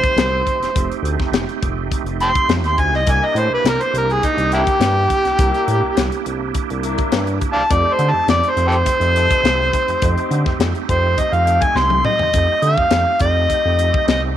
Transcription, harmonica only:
Already playing: C5
2.22 G5 A5 C6
2.67 C6
2.80 G#5
2.96 D#5
3.10 G#5
3.25 D#5
3.38 C5
3.54 B4
3.68 A#4
3.83 C5
3.97 A#4
4.13 G#4
4.26 D#4
4.53 D4 E4 G4
7.53 D5 F5 A5
7.73 D5
7.93 C5
8.11 A5
8.29 D5
8.50 C5
8.68 G4 A4 C5
10.90 C5
11.19 D#5
11.34 F5
11.63 G#5
11.77 C6
12.05 D#5
12.63 F5
13.21 D#5
14.08 D#5

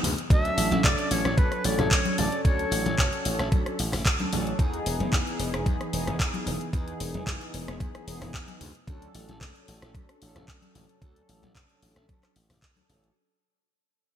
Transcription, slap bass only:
0.03 D2
0.30 D2
0.57 A1
0.71 A1
0.84 D2
1.11 A1
1.25 A1
1.38 D2
1.65 A1
1.79 A1
1.91 D2
2.18 A1
2.45 D2
2.71 A1
2.86 A1
2.98 D2
3.25 A1
3.39 A1
3.52 D2
3.67 muted slap bass stroke
3.79 A1
3.93 A1
4.33 A1
4.59 E2
4.86 E1
5.00 E1
5.13 E2
5.39 E1
5.54 E1
5.66 E2
5.93 E1
6.07 E1
6.47 E1
6.73 E2
7.00 E1
7.14 E1
7.27 E2
7.54 E1
7.68 E1
7.80 E2
8.07 E1
8.21 E1
8.61 D2
8.88 D2
9.15 A1
9.29 A1
9.41 D2
9.68 A1
9.82 A1
9.95 D2
10.22 A1
10.36 A1
10.75 A1
11.02 D2
11.29 A1
11.43 A1
11.82 A1
11.96 A1
12.36 A1
12.50 A1
12.90 A1

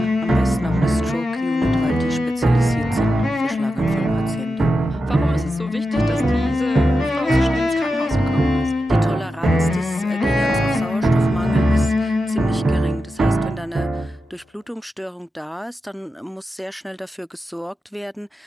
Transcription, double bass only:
0.29 C2
0.56 C2
0.82 D2
1.62 A1
1.89 E2
2.42 B1
2.69 G1
2.96 A1
3.78 E1
4.06 A1
4.60 E1
4.87 C2
5.14 D2
5.96 A1
6.23 D2
6.76 D2
7.30 C2
8.11 G1
8.37 D2
8.90 A1
9.44 E2
10.24 B1
10.51 A1
11.04 E1
11.31 C2
11.58 D2
12.38 A1
12.65 D2
13.20 A1
13.74 D2

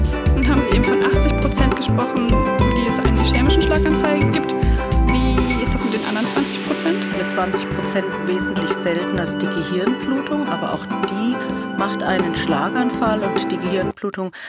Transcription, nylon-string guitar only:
Already playing: D5
0.57 B4
0.87 G4
1.16 D5
2.32 C5
2.61 B4
3.19 A4
3.48 G4

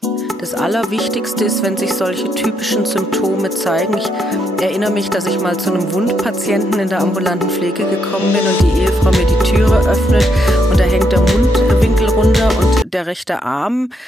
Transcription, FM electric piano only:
0.02 A3 B3 D4 F#4 B4
0.56 A3 B3 D4 F#4 B4
0.98 A3 B3 D4 F#4 C#5
1.36 A3 B3 D4 F#4 B4
1.78 A3 B3 D4 F#4 C#5
2.17 A3 B3 C#4 F#4 B4
2.24 D4
2.70 A3 B3 D4 F#4 B4
3.12 A3 B3 D4 F#4 A4
3.52 B4
3.66 C#5
3.78 D5 A5
3.93 E5
4.05 D5 F#5
4.20 F#5
4.31 G3 D4 E4 F#4 A4
4.39 B4
4.85 G3 D4 E4 F#4 B4
5.26 G3 D4 E4 F#4 B4
5.65 G3 D4 E4 F#4 C#5
6.06 G3 D4 E4 F#4 B4
6.45 G3 D4 E4 F#4 B4
6.99 G3 D4 E4 F#4 B4
7.40 G3 D4 E4 F#4 A4
7.79 G3 D4 E4 F#4 D5
8.21 G3 D4 E4 F#4 B4
8.60 A3 B3 D4 F#4 B4
9.01 A3 B3 D4 F#4 A4
9.40 A3 B3 D4 F#4 C#5
9.67 A3 B3 D4 F#4 B4
10.08 A3 B3 D4 F#4 B4
10.47 A3 B3 D4 F#4 A4
10.74 A3 B3 D4 F#4 D5
11.15 A3 B3 D4 F#4 D5
11.54 A3 B3 D4 F#4 B4
11.81 A3 B3 D4 F#4 B4
12.23 A3 B3 D4 F#4 B4
12.61 A3 B3 D4 F#4 B4

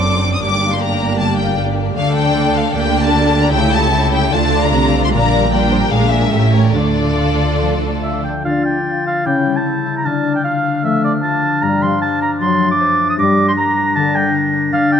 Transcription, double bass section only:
Already playing: F#1
0.42 G1
1.97 D2
2.76 D2
3.54 C#2
4.34 D2
4.73 C2
5.12 A#1
5.91 A#1
6.33 A1
6.74 D2

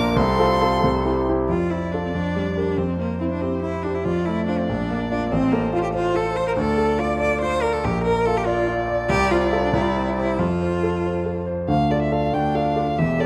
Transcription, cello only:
Already playing: A#4
0.17 A4
1.49 F4
1.70 E4
1.92 D4
2.04 C4
2.13 D4
2.56 D4
2.78 C4
2.99 A#3
3.20 C4
3.31 D4
3.41 C4
3.62 E4
3.83 D4
3.94 E4
4.04 F4
4.26 E4
4.47 D4
4.58 C4
4.68 D4
5.11 D4
5.30 C4
5.52 A#3
5.74 F4
5.83 G4
5.94 F4
6.16 A4
6.36 C5
6.48 A#4
6.58 A4
7.00 D5
7.20 D5
7.42 C5
7.62 A#4
7.73 A4
7.84 G4
8.04 A#4
8.26 A4
8.37 G4
8.46 F4
9.10 G4
9.32 F4
9.52 E4
9.64 D4
9.73 E4
9.81 F4
9.88 E4
10.17 E4
10.39 F4
12.34 D4
12.98 G4

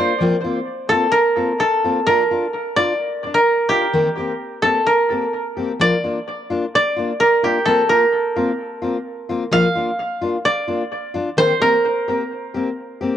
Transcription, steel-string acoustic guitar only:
Already playing: F4
0.00 A#3 D4
0.20 F3 A#3 C4 F4
0.44 A#3 C4 F4
0.91 A#3 C4 F4
1.37 A#3 C4 F4
1.84 A#3 C4 F4
2.07 A#3 D4 F4
2.31 D4 F4
2.78 D4 F4
3.24 D4, muted steel-string acoustic guitar stroke
3.71 D4 F4
3.93 D#3 A#3 C4 G4
4.18 A#3 C4 G4
4.64 A#3 C4 G4
5.11 A#3 C4 G4
5.57 A#3 C4 G4
5.80 F3 A#3 D4 F4
6.04 A#3 D4 F4
6.50 A#3 D4 F4
6.96 A#3 D4 F4
7.43 A#3 D4 F4
7.67 A#3 C4 F4, muted steel-string acoustic guitar stroke
7.89 A#3 F4, muted steel-string acoustic guitar stroke
8.36 A#3 C4 F4
8.82 A#3 C4 F4
9.29 A#3 C4 F4
9.52 F3 A#3 D4 F4
9.75 A#3 D4 F4
10.21 A#3 D4 F4
10.68 A#3 D4 F4
11.14 D4 F4, muted steel-string acoustic guitar stroke
11.37 D#3 A#3 C4 G4
11.60 A#3 C4 G4
12.08 A#3 C4 G4
12.54 A#3 C4 G4
13.01 A#3 C4 G4

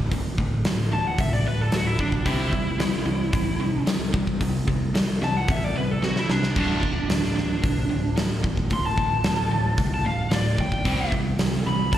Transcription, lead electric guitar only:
Already playing: D6
0.93 A5
1.08 F#5
1.20 E5
1.33 D5
1.48 B4
1.61 A4
1.76 F#4
1.87 E4
2.00 D4
2.27 E4
5.24 A5
5.37 F#5
5.51 E5
5.64 D5
5.77 B4
5.91 A4
6.04 F#4
6.19 E4
6.31 D4
6.59 D4
8.73 C6
8.86 A5
9.94 A5
10.06 F5
10.34 D5
10.60 G5
11.67 B5
11.94 A5

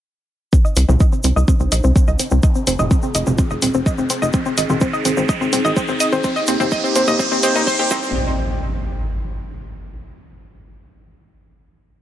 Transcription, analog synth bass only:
0.77 C2
0.89 C2
1.24 C2
1.36 C2
1.60 C2
1.72 A#1
1.84 C2
2.08 C2
2.31 C2
2.67 F1
2.79 F1
3.15 F1
3.27 F1
3.51 F1
3.63 D#1
3.75 F1
3.98 F1
4.22 F1
4.58 G#1
4.70 G#1
5.05 G#1
5.17 G#1
5.41 G#1
5.53 D#1
5.65 G#1
5.89 G#1
6.12 G#1
6.48 D#2
6.60 D#2
6.96 D#2
7.08 D#2
7.31 D#2
7.43 D#1
7.55 D#2
7.79 D#2
7.91 C2

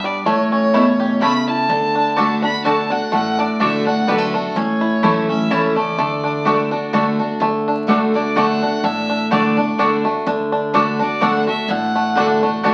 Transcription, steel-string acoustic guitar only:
Already playing: G2
0.26 A2
0.74 B2
1.21 C#3
1.69 D3
2.17 D3 A3 D4 F#4
2.43 D4 F#4
2.64 D3 A3 D4 F#4
2.91 D4 F#4
3.13 A2
3.60 D3 A3 D4 F#4
3.86 D4 F#4
4.08 D3 A3 D4 F#4
4.34 D4 F#4
4.56 A2
5.03 E3 A3 C#4 E4
5.29 C#4 E4
5.51 E3 A3 C#4 E4
5.76 C#4 E4
5.98 D3
6.45 D3 A3 D4 F#4
6.71 D4 F#4
6.93 D3 A3 D4 F#4
7.19 D4 F#4
7.40 D3
7.87 D3 A3 D4 F#4
8.14 D4 F#4
8.36 D3 A3 D4 F#4
8.61 D4 F#4
8.84 A2
9.31 D3 A3 D4 F#4
9.57 D4 F#4
9.79 D3 A3 D4 F#4
10.04 D4 F#4
10.26 D3
10.73 D3 A3 D4 F#4
11.00 D4 F#4
11.21 D3 A3 D4 F#4
11.46 D4 F#4
11.68 A2
12.15 D3 A3 D4 F#4
12.42 D4 F#4
12.64 D3 A3 D4 F#4

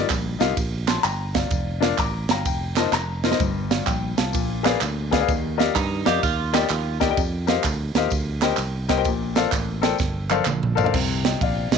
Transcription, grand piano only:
Already playing: G2
0.39 D#4 F4 G4 A#4 F5
0.88 A5 C6
1.03 G5 A#5
1.34 D5 F5
1.80 D4 F4 A#4 D5 F5
1.99 A#5 D6
2.31 F5 G5 A#5
2.47 G5
2.77 D#4 F4 A#4 C5 D#5 A5
2.93 A#5
3.23 D#4 F4 A#4 C5 D#5
3.30 D#4 F4 A#4 C5 D#5
3.40 G2
3.70 D5 F5
3.86 G5
4.17 F5 A5
4.33 A#2
4.63 G#4 A#4 B4 D5 F5
5.11 G#4 A#4 B4 D5 F5
5.19 G#4 A#4 B4 D5 F5
5.28 D#3
5.58 G4 A#4 D5 D#5 F5
6.05 G4 A#4 D5 D#5 F5
6.53 G4 A#4 D5 D#5 G5
7.00 G4 A#4 D5 D#5 G5
7.09 G4 A#4 D5 D#5 G5
7.47 G4 A#4 C5 D#5 F5
7.95 G4 A#4 C5 D#5 F5
8.42 G4 A#4 C5 D#5 G5
8.88 G4 A#4 C5 D#5 G5
8.97 G4 A#4 C5 D#5 G5
9.06 A#2
9.36 A4 A#4 C5 D5 F5
9.82 A4 A#4 C5 D5 G5
10.30 A4 A#4 C5 D5 F5
10.75 A4 A#4 C5 D5 F5
10.84 A4 A#4 C5 D5 F5
10.93 C3
11.25 D#5 G5
11.42 D5 F5
11.73 C5 D#5

